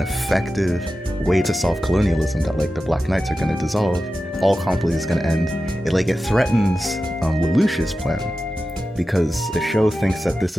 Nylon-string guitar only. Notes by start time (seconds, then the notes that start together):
Already playing: C3 A3 D#4 F#4
0.29 A#2 G3 C4 D4
0.66 G3 C4 D4
1.06 G2 F3 B3 D4
1.26 F3 B3 D4
1.64 A#3 D#4 G4
1.84 C3
2.04 A#3 D#4 G4
2.42 A3 D#4
2.61 F3
3.00 A3 D#4 F#4
3.37 A#2 G3 C4 D4
3.76 G3 C4
4.13 F3
4.33 G3 C4 D4
4.71 G3 C#4 F4
4.92 D#3
5.10 G3 C#4 F4
5.50 G3 C#4 F4
5.70 A#2
6.08 G3 C#4 F4
6.46 G#3 C4 A#4
6.84 C4 G4 A#4
7.22 D#3
7.42 C4 G4 A#4
7.79 D#4 G#4 C5
7.99 F3
8.19 D#4 G#4 C5
8.57 D4 G#4
8.77 A#3
9.14 D4 G#4 B4
9.53 D#3 A3 D4 G4
9.90 A3 D4 G4
10.28 A#2